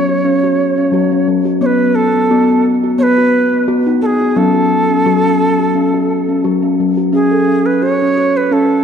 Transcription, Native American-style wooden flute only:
0.00 1.28 C#5 medium
1.61 1.67 C#5 medium
1.66 1.96 B4 medium
1.95 2.64 A4 medium
2.99 3.04 C#5 medium
3.03 3.64 B4 loud
4.02 4.07 A4 medium
4.06 4.39 G#4 medium
4.37 6.44 A4 loud
7.14 7.67 G#4 medium
7.66 7.84 B4 medium
7.82 8.38 C#5 medium
8.37 8.54 B4 medium
8.53 8.84 A4 medium

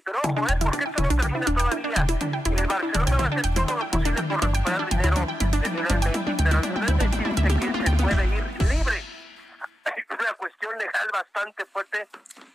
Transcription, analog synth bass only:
0.49 0.69 E1 medium
0.98 1.08 E1 medium
1.10 1.31 B1 medium
1.47 1.68 E1 medium
1.96 2.17 E1 loud
2.45 2.66 E1 medium
2.95 3.05 E1 medium
3.07 3.28 B1 medium
3.44 3.64 E1 medium
3.93 4.14 E1 loud
4.42 4.63 G1 loud
4.91 5.02 G1 medium
5.04 5.24 D2 medium
5.40 5.61 G1 medium
5.90 6.10 G1 loud
6.39 6.59 D2 loud
6.88 6.98 D2 medium
7.00 7.21 A1 medium
7.37 7.58 D2 medium
7.86 8.07 D2 medium
8.11 8.25 E1 loud
8.60 8.83 E1 loud

